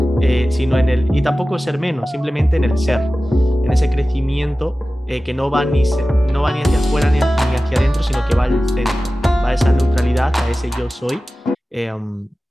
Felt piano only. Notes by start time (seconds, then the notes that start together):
Already playing: G#3
0.00 B3 C#4 F4 G#4
0.72 F#3 A3 C#4 E4 G#4
2.57 F#3 G#3 C#4 E4 G#4
2.64 A3
3.31 F#3 B3 C#4 D4 A4
5.53 F#3 B3 D4 A4 C#5
6.64 F#3 A3 C#4 E4 G#4
8.49 F#3 A3 C#4 E4 F#4
9.60 G#3 B3 C#4 F4 F#4
9.69 G#4
11.46 G#3 B3 C#4 F4 B4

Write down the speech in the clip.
eh, sino en el, y tampoco ser menos, simplemente en el ser, en ese crecimiento eh, que no va, ni, no va ni hacia afuera ni, hacia adentro, sino que va al centro, va a esa neutralidad, a ese yo soy, eh, um,